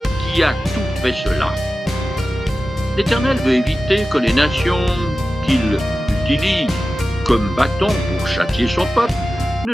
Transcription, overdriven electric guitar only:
X:1
M:4/4
L:1/8
Q:1/4=99
K:Cdor
V:1 name="Overdriven electric guitar"
c2 d e3 c B | c2 d e3 c B | c2 d e3 c B | c2 d2 c e f2 |]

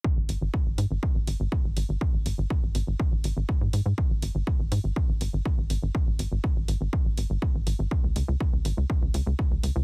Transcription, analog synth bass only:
X:1
M:4/4
L:1/16
Q:1/4=122
K:C#dor
V:1 name="Analog synth bass" clef=bass
z G,,, G,,, G,,, z G,,, G,, G,,, z G,,, G,,, G,,, z G,,, G,,, G,,, | z G,,, G,,, G,,, z G,,, G,,, G,,, z G,,, G,,, G,,, z G,, G,, G,, | z G,,, G,,, G,,, z G,,, G,, G,,, z G,,, G,,, G,,, z G,,, G,,, G,,, | z G,,, G,,, G,,, z G,,, G,,, G,,, z G,,, G,,, G,,, z G,,, G,,, G,,, |
z C,, C,, C,, z C,, G,,, C,, z C,, C,, C,, z C,, C,, C,, |]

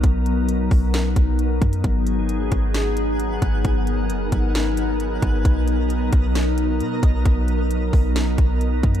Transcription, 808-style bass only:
X:1
M:4/4
L:1/8
Q:1/4=133
K:B
V:1 name="808-style bass" clef=bass
B,,,3 B,,,2 B,,,2 F,, | G,,,3 G,,,4 G,,, | G,,,2 F,,, G,,,4 G,,, | B,,,3 B,,,3 B,, B,,, |
B,,,3 B,,,2 B,,,2 F,, |]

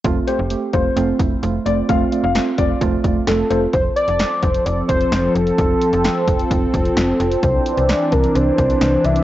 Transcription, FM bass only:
X:1
M:4/4
L:1/16
Q:1/4=130
K:F
V:1 name="FM bass" clef=bass
F,,,2 z F,,,2 z F,,,2 F,,,2 F,,,2 F,,,2 F,,,2 | F,,,2 z F,,,2 z F,,,2 F,,,2 F,,,2 F,,,2 F,,,2 | F,,,2 z F,,,2 z F,,,2 F,,,2 F,,,2 F,,,2 F,,,2 | F,,,2 z F,,,2 z F,,,2 F,,,2 F,,,2 F,,,2 F,,,2 |
C,,2 z C,,2 z C,,2 C,,2 C,,2 C,,2 C,,2 |]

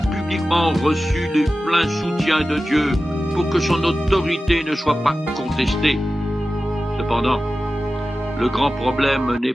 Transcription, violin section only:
X:1
M:4/4
L:1/8
Q:"Swing 16ths" 1/4=76
K:Ab
V:1 name="Violin section"
[gg']4- [gg'] [ff']3 | [ee']6- [ee'] [Agc']- | [Agc']8 |]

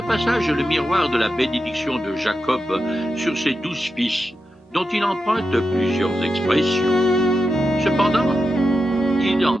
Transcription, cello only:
X:1
M:4/4
L:1/8
Q:1/4=54
K:Ebm
V:1 name="Cello"
F2 E4 z F | [K:F#] F G F2 D2 C2 |]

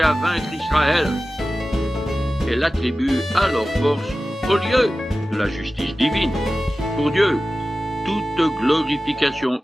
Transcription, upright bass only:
X:1
M:4/4
L:1/8
Q:"Swing" 1/4=177
K:A
V:1 name="Upright bass" clef=bass
=G,,2 E,,2 D,,2 =G,,,2 | A,,,2 B,,,2 C,,2 D,,2 | E,,2 F,,2 E,,2 G,,2 | A,,2 F,,2 E,,2 G,,2 |
A,,,4 E,,,4 | A,,,8- | A,,,8 |]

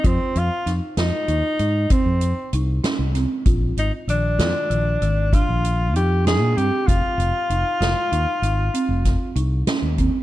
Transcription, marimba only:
X:1
M:11/8
L:1/8
Q:1/4=97
K:Fm
V:1 name="Marimba"
F2 E F E E C2 E D C | F2 E, F E, E, =D2 E D C | F2 E F E E C2 E D C |]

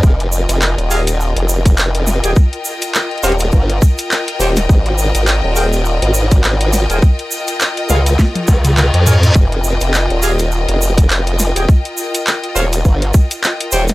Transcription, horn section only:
X:1
M:4/4
L:1/16
Q:"Swing 16ths" 1/4=103
K:Fm
V:1 name="Horn section"
z6 [GAef] z8 [GAeg] | z6 [Gcdf] z6 z [Gcdg] z | z6 [ABcg] z8 [ABca] | z6 [ABdf] z6 z [ABda] z |
z6 [GAef] z8 [GAeg] | z6 [Gcdf] z6 z [Gcdg] z |]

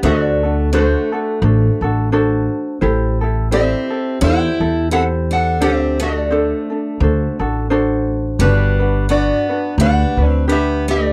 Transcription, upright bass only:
X:1
M:4/4
L:1/8
Q:"Swing" 1/4=86
K:Dmix
V:1 name="Upright bass" clef=bass
D,,4 A,,, A,,,3 | A,,,4 E,, E,,3 | D,,4 D,, A,,,3 | G,,,4 D,, D,,3 |]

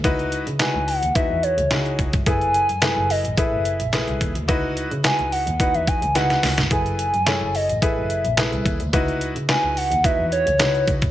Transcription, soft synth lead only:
X:1
M:4/4
L:1/16
Q:1/4=108
K:Dblyd
V:1 name="Soft synth lead"
z4 a2 _g2 _f2 d4 z2 | a6 e2 _f6 z2 | z4 a2 _g2 g _f a2 g3 z | a6 e2 _f6 z2 |
z4 a2 _g2 _f2 d4 z2 |]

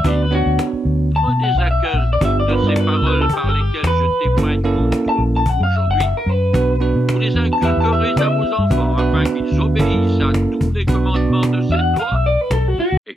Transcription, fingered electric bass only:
X:1
M:4/4
L:1/16
Q:"Swing 16ths" 1/4=111
K:Bm
V:1 name="Fingered electric bass" clef=bass
D,,3 D,, z2 D,,3 B,,2 B,,,2 z ^A,,,2 | G,,,3 G,,3 C,,2 z G,,,2 z E,,2 z B,,, | F,,,3 ^A,,, z2 A,,,3 F,,2 F,,,2 z F,,2 | B,,,3 B,,3 E,, z E,, E,,2 z C,2 z G,, |
B,,,3 D,, z2 D,,2 F,,, F,,2 F,,,2 z E,,,2 | B,,,3 B,,3 E,,2 z B,,,2 z B,,,2 z D,, |]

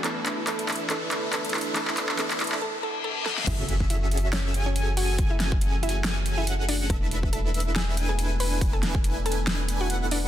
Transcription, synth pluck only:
X:1
M:4/4
L:1/16
Q:"Swing 16ths" 1/4=140
K:F#m
V:1 name="Synth pluck"
[Aa]3 z [Aa]3 z [Aa]3 z [Aa]3 z | [Aa]3 z [Aa]3 z [Aa]2 [Aa]2 [Aa]2 [Aa]2 | [Ee]3 z [Ee]3 z [Cc]3 [Cc]3 [Ff]2- | [Ff] [Ee]3 z2 [Ee]2 z3 [Ee]3 [Dd]2 |
[Aa]3 z [Aa]3 z [Gg]3 [Gg]3 [Bb]2- | [Bb] [Aa]3 z2 [Aa]2 z3 [Ff]3 [Dd]2 |]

